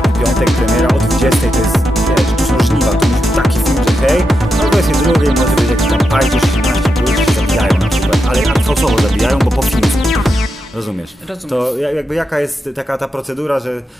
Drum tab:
CC |----------------|----------------|----------------|----------------|
HH |xxoxxxoxxxoxxxox|xxoxxxoxxxoxxxox|xxoxxxoxxxoxxxox|xxoxxxoxxxoxxxox|
SD |----o-------o---|----o-------o---|----o-------o---|----o-------o---|
BD |o---o---o---o---|o---o---o---o---|o---o---o---o---|o---o---o---o---|

CC |----------------|----------------|x---------------|
HH |xxoxxxoxxxoxxxox|xxoxxxoxxxoxxxox|----------------|
SD |----o-------o---|---oo-------o---|----------------|
BD |o---o---o---o---|o---o---o---o---|o---------------|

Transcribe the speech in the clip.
piątek premiera, o 20 to jest wiesz, tu są żniwa, tu musi być taki film, że hej, a o 22 może być jakiś tam paździerz 18+, plus, gdzie się zabijają na przykład, ale arthouse'owo zabijają, bo po fińsku. Rozumiesz? Rozumiesz. To ja- jakby jaka jest taka ta procedura, że